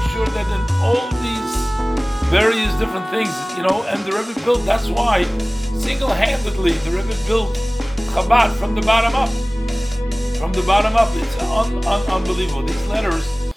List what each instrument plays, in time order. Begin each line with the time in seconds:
Already playing: sub bass A1, reed electric piano B3 E4 A4, muted trumpet B4
0.06 kick
0.26 snare, open hi-hat
0.68 sub bass F#2, muted trumpet B4, open hi-hat
0.93 snare
1.11 reed electric piano B3 E4 F#4, muted trumpet A4, kick, open hi-hat
1.35 closed hi-hat
1.54 sub bass F#1, open hi-hat
1.78 sub bass F#1, reed electric piano B3 E4 A4
1.97 muted trumpet G#4, snare, open hi-hat
2.21 sub bass C#2, snare
2.40 muted trumpet F#4, open hi-hat
2.50 muted trumpet G#4
2.57 muted trumpet F#4
2.64 sub bass F#1
3.25 open hi-hat
3.49 closed hi-hat
3.69 snare, open hi-hat
3.94 snare
4.11 open hi-hat
4.36 snare
4.54 sub bass F#1, reed electric piano A3 E4 G#4, string section B3 B4, open hi-hat
4.78 closed hi-hat
4.97 open hi-hat
5.21 reed electric piano A3 E4 B4, snare
5.40 open hi-hat
5.63 closed hi-hat
5.83 snare, open hi-hat
6.08 snare
6.25 open hi-hat
6.69 snare, open hi-hat
7.11 open hi-hat
7.55 open hi-hat
7.80 snare
7.97 reed electric piano A3 E4 G#4, open hi-hat
8.21 closed hi-hat
8.40 open hi-hat
8.64 reed electric piano A3 E4 B4
8.82 open hi-hat
9.08 snare
9.26 open hi-hat
9.68 open hi-hat
9.91 closed hi-hat
10.12 open hi-hat
10.35 closed hi-hat
10.54 open hi-hat
10.79 snare
10.98 open hi-hat
11.22 snare
11.39 sub bass F#1, reed electric piano B3 E4 F#4, open hi-hat
11.64 closed hi-hat
11.83 open hi-hat
12.07 reed electric piano B3 E4 A4, snare
12.25 open hi-hat
12.49 closed hi-hat
12.68 snare, open hi-hat
12.94 snare
13.11 open hi-hat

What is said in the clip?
sure that in all these various different things, you know, and the Rebbe built, that's why single-handedly the Rebbe built Chabad from the bottom up. Yeah. From the bottom up. It's un, un, unbelievable. These letters